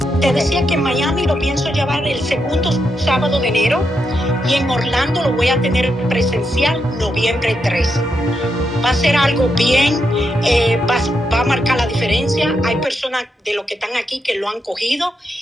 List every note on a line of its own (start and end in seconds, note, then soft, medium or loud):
0.00 1.85 F3 medium
0.00 1.86 C#4 medium
0.00 1.86 G#4 medium
0.14 0.25 F2 medium
0.30 0.37 C#3 medium
0.46 0.50 C#2 medium
0.62 0.73 F2 medium
0.78 0.85 C#3 medium
0.94 1.01 C#3 medium
1.10 1.21 C#2 medium
1.25 1.33 F2 medium
1.42 1.53 C#2 medium
1.57 1.65 C#3 medium
1.73 1.81 G#2 medium
1.89 1.97 B2 medium
1.89 6.96 F#3 medium
1.89 6.96 D#4 medium
1.89 6.96 B4 medium
2.05 2.10 B2 medium
2.21 2.33 F2 medium
2.37 2.45 B2 medium
2.53 2.64 D#2 medium
2.69 2.77 B2 medium
2.85 2.90 B2 medium
3.01 3.12 F2 medium
3.17 3.24 B2 medium
3.33 3.44 D#2 medium
3.49 3.56 B2 medium
3.65 3.69 B2 medium
3.81 3.92 F2 medium
3.97 4.04 B2 medium
4.13 4.24 D#2 medium
4.29 4.36 B2 medium
4.44 4.49 B2 medium
4.60 4.72 F2 medium
4.76 4.84 B2 medium
4.92 5.04 D#2 medium
5.08 5.16 B2 medium
5.24 5.29 B2 medium
5.41 5.52 F2 medium
5.56 5.64 B2 medium
5.72 5.84 D#2 medium
5.88 5.96 B2 medium
6.04 6.09 B2 medium
6.20 6.31 F2 medium
6.36 6.44 B2 medium
6.52 6.63 D#2 medium
6.68 6.76 B2 medium
6.84 6.89 B2 medium
7.00 7.11 D2 medium
7.00 12.07 F3 medium
7.00 12.07 D4 medium
7.00 9.53 A#4 medium
7.16 7.24 A#2 medium
7.32 7.43 D2 medium
7.48 7.55 A#2 medium
7.64 7.68 A#2 medium
7.80 7.91 D2 medium
7.96 8.03 A#2 medium
8.12 8.23 D2 medium
8.27 8.35 A#2 medium
8.43 8.48 A#2 medium
8.60 8.71 D2 medium
8.75 8.83 A#2 medium
8.91 9.03 D2 medium
9.07 9.15 A#2 medium
9.23 9.28 A#2 medium
9.39 9.51 D2 medium
9.55 9.63 A#2 medium
9.55 12.08 G#4 medium
9.71 9.82 D2 medium
9.87 9.95 A#2 medium
10.03 10.08 A#2 medium
10.19 10.30 D2 medium
10.35 10.43 A#2 medium
10.51 10.62 D2 medium
10.67 10.74 A#2 medium
10.83 10.87 A#2 medium
10.99 11.10 D2 medium
11.15 11.22 A#2 medium
11.31 11.42 D2 medium
11.47 11.54 A#2 medium
11.63 11.67 A#2 medium
11.79 11.90 D2 medium
11.95 12.02 A#2 medium
12.10 12.15 D#2 medium
12.10 12.85 F#3 medium
12.10 12.85 D#4 medium
12.10 12.44 A#4 medium
12.10 12.85 A#5 medium
12.27 12.38 G#2 medium
12.42 12.50 D#3 medium
12.42 12.85 B4 loud
12.59 12.70 F#2 medium
12.75 12.82 D#3 medium